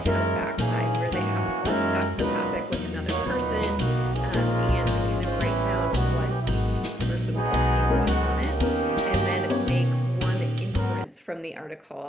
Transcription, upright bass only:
0.05 0.38 F#2 medium
0.40 muted upright bass stroke soft
0.57 1.10 A#2 medium
1.11 1.45 G#2 medium
1.47 muted upright bass stroke soft
1.64 2.16 F#2 medium
2.18 2.52 D#2 medium
2.54 muted upright bass stroke soft
2.72 3.24 E2 medium
3.26 3.77 D#2 medium
3.79 4.31 B1 medium
4.32 4.84 A#1 medium
4.85 5.38 G#1 medium
5.39 5.91 A1 medium
5.93 6.45 B1 loud
6.47 6.80 G#1 medium
6.99 7.51 A#1 medium
7.53 8.05 B1 medium
8.06 8.58 C#2 loud
8.60 8.93 D#2 medium
8.96 muted upright bass stroke soft
9.13 9.65 G2 medium
9.67 10.19 B2 medium
10.21 10.73 A#2 loud
10.75 11.04 G#2 medium

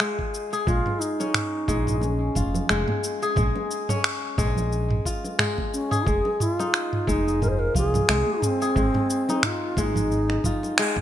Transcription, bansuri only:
0.67 1.01 F4 loud
1.00 1.99 D#4 loud
2.00 2.98 C#4 medium
2.00 2.05 D#4 medium
5.73 6.09 C#4 medium
6.07 6.43 G#4 loud
6.42 6.53 E4 loud
6.53 7.11 F4 loud
7.09 7.42 D#4 medium
7.43 7.49 A#4 loud
7.49 7.61 C5 medium
7.59 7.76 A#4 loud
7.78 8.46 G#4 loud
8.45 9.47 C4 loud
9.45 9.79 F4 medium
9.79 9.85 F4 medium
9.84 11.01 D#4 medium

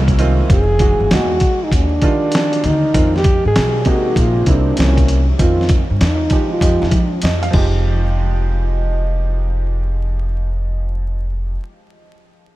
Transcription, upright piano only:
0.00 0.45 A#3 medium
0.00 0.18 C4 medium
0.00 0.45 C#4 medium
0.00 0.49 E4 medium
0.18 0.57 D#3 medium
0.18 0.57 G#3 medium
0.18 0.58 C4 medium
0.18 0.58 F4 medium
0.80 1.09 E3 medium
0.80 1.09 G#3 medium
0.80 1.10 D#4 medium
0.80 1.11 F#4 medium
1.10 1.35 E3 medium
1.10 1.35 G#3 medium
1.10 1.35 D#4 medium
1.10 1.36 F#4 medium
2.02 2.90 D#3 medium
2.02 2.90 G3 medium
2.02 2.90 D4 medium
2.02 2.91 F4 medium
2.94 3.18 D#3 medium
2.94 3.19 G#3 medium
2.94 3.19 C4 medium
2.94 3.19 F4 medium
3.85 4.45 C3 medium
3.85 4.73 G#3 medium
3.85 4.46 A#3 medium
3.85 4.74 D#4 medium
4.47 4.77 C3 medium
4.47 4.77 A#3 medium
4.47 4.86 C4 medium
4.47 4.77 E4 medium
4.77 5.17 C3 medium
4.77 5.16 C#3 medium
4.77 5.17 A#3 medium
4.77 5.17 E4 medium
5.39 5.78 D#3 medium
5.39 5.78 G#3 soft
5.39 5.78 C4 medium
5.39 5.78 F4 medium
6.31 6.60 F3 medium
6.31 6.60 G#3 medium
6.31 6.61 D#4 medium
6.31 6.61 G4 medium
6.61 7.00 F3 medium
6.61 7.00 G#3 medium
6.61 7.01 D#4 medium
6.61 7.01 G4 medium
7.23 7.42 D#5 medium
7.43 7.53 F5 medium
7.51 11.52 F3 medium
7.51 11.54 G#3 medium
7.51 11.56 D#4 medium
7.57 11.58 G4 medium

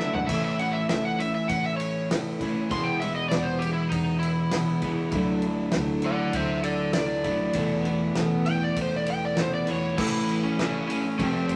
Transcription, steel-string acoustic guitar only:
0.00 0.30 A3 soft
0.00 0.30 D4 soft
0.00 0.29 E4 medium
0.30 0.60 A2 medium
0.30 0.60 E3 medium
0.30 0.60 A3 medium
0.30 0.59 C#4 medium
0.30 0.58 E4 medium
0.60 0.89 A3 soft
0.60 0.89 C#4 soft
0.60 0.90 E4 soft
0.89 1.20 A2 medium
0.89 1.20 E3 medium
0.89 1.18 A3 medium
0.89 1.17 C#4 medium
0.89 1.17 E4 medium
1.18 1.49 A3 soft
1.18 1.50 C#4 medium
1.18 1.49 E4 soft
1.50 2.10 E3 medium
1.50 2.09 A3 medium
1.50 2.10 C#4 medium
1.50 2.12 E4 medium
2.10 2.41 A2 medium
2.10 2.41 E3 medium
2.10 2.41 A3 medium
2.10 2.40 C#4 medium
2.10 2.38 E4 medium
2.39 2.69 A3 soft
2.39 2.70 C#4 medium
2.39 2.70 E4 medium
2.69 3.00 E2 medium
2.69 3.01 B2 medium
2.69 3.01 E3 medium
2.69 3.01 G#3 medium
2.69 3.01 B3 medium
2.69 3.00 E4 medium
3.02 3.30 E3 soft
3.02 3.29 G#3 soft
3.02 3.30 B3 soft
3.02 3.31 E4 medium
3.30 3.61 E2 medium
3.30 3.61 B2 medium
3.30 3.62 E3 medium
3.30 3.61 G#3 medium
3.30 3.62 B3 medium
3.30 3.61 E4 medium
3.62 3.92 E3 soft
3.62 3.92 G#3 soft
3.62 3.93 B3 medium
3.62 3.93 E4 medium
3.93 4.52 E3 medium
3.93 4.52 G#3 medium
3.93 4.52 B3 medium
4.51 4.83 E2 medium
4.51 4.83 B2 medium
4.51 4.83 E3 medium
4.51 4.84 G#3 medium
4.51 4.83 B3 medium
4.51 4.83 E4 medium
4.84 5.14 E3 soft
4.84 5.14 G#3 soft
4.84 5.14 B3 medium
4.84 5.14 E4 medium
5.14 5.44 D3 medium
5.14 5.44 F#3 medium
5.14 5.45 A3 loud
5.14 5.45 D4 loud
5.14 5.43 E4 medium
5.44 5.75 A3 soft
5.44 5.75 D4 medium
5.44 5.75 E4 medium
5.75 6.05 D3 medium
5.75 6.05 F#3 medium
5.75 6.06 A3 medium
5.75 6.05 D4 medium
5.75 6.04 E4 medium
6.05 6.36 A3 soft
6.05 6.36 D4 soft
6.05 6.35 E4 medium
6.37 6.96 F#3 medium
6.37 6.98 A3 medium
6.37 6.97 D4 medium
6.37 6.98 E4 medium
6.97 7.27 D3 medium
6.97 7.27 F#3 medium
6.97 7.27 A3 medium
6.97 7.26 D4 medium
6.97 7.25 E4 loud
7.26 7.56 A3 soft
7.26 7.57 D4 medium
7.26 7.56 E4 medium
7.56 7.87 E2 medium
7.56 7.86 B2 medium
7.56 7.86 E3 medium
7.56 7.86 A3 medium
7.56 7.84 B3 medium
7.56 7.84 E4 loud
7.85 8.16 E3 medium
7.85 8.16 A3 medium
7.85 8.16 B3 medium
7.85 8.16 E4 medium
8.15 8.46 E2 loud
8.15 8.47 B2 medium
8.15 8.47 E3 loud
8.15 8.47 A3 medium
8.15 8.46 B3 medium
8.15 8.46 E4 loud
8.47 8.75 E3 soft
8.47 8.76 A3 soft
8.47 8.77 B3 medium
8.47 8.77 E4 medium
8.76 9.34 E3 medium
8.76 9.34 A3 medium
8.76 9.35 B3 medium
8.76 9.36 E4 medium
9.35 9.67 E2 medium
9.35 9.67 B2 medium
9.35 9.67 E3 medium
9.35 9.67 A3 medium
9.35 9.66 B3 medium
9.35 9.65 E4 medium
9.66 9.97 E3 soft
9.66 9.97 A3 soft
9.66 9.97 B3 medium
9.66 9.97 E4 medium
9.98 10.59 A2 medium
9.98 10.57 E3 medium
9.98 10.58 A3 medium
9.98 10.58 C#4 medium
9.98 10.59 E4 medium
10.58 10.89 E3 medium
10.58 10.89 A3 medium
10.58 10.87 C#4 medium
10.58 10.86 E4 medium
10.87 11.18 A3 soft
10.87 11.19 C#4 medium
10.87 11.18 E4 medium
11.19 11.56 F3 medium
11.19 11.56 A3 medium
11.19 11.56 C4 medium
11.19 11.56 G4 medium

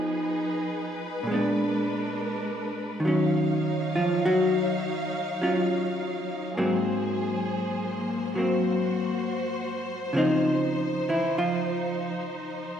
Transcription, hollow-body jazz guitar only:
0.00 1.25 F3 soft
0.00 1.26 B3 soft
0.00 1.26 D#4 medium
0.00 1.26 G#4 medium
1.23 3.01 A#2 soft
1.23 3.03 G#3 soft
1.31 3.05 B3 soft
1.31 3.06 D4 soft
3.00 6.56 D#3 soft
3.05 3.96 F#3 soft
3.05 5.42 C#4 soft
3.96 4.22 F3 soft
3.96 4.22 F4 medium
4.26 5.08 F#3 medium
4.26 5.08 F#4 medium
5.42 6.57 F#3 soft
5.42 6.57 C#4 soft
5.42 6.58 F4 soft
6.57 10.15 G#2 soft
6.57 8.34 F#3 soft
6.57 8.37 A#3 soft
6.57 8.38 C4 soft
8.35 10.14 F#3 soft
8.35 10.16 A#3 soft
8.35 10.15 C4 soft
10.13 12.79 C#3 soft
10.13 11.09 F3 soft
10.13 12.79 C4 soft
10.18 12.79 D#4 medium
11.09 11.35 E3 soft
11.09 11.35 E4 soft
11.38 12.21 F3 soft
11.38 12.21 F4 medium

